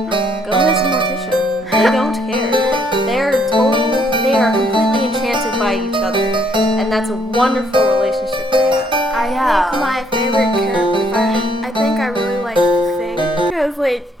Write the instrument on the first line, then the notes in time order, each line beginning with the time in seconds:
harpsichord
0.11 G3 D#5
0.52 F#3 D5
0.60 D#5
0.68 D5
0.76 D#5
0.84 D5
0.92 D#5
1.00 D5
1.32 C5
1.72 A3 D5
2.33 A#3
2.52 C4 A4
2.72 D4
2.92 G3 A#4
3.32 C5
3.52 A3
3.72 A#3 D5
3.92 C4
4.12 A#3 G5
4.33 A3
4.53 G3
4.73 A3
4.94 A#3
5.14 C4
5.33 D4 F5
5.53 A#3
5.93 D#5
6.14 G3 D5
6.34 D#5
6.54 A3 F5
7.34 A#3
7.74 C4 D#5
8.33 D5
8.52 C4 D#5
8.72 F5
8.92 D4 G5
9.73 C4
10.12 A#3 A#4
10.33 A3
10.53 G3
10.74 F3
10.94 G3
11.14 A3
11.34 A#3
11.75 A3
12.16 G3
12.56 F3 C5
13.17 D#3
13.37 F3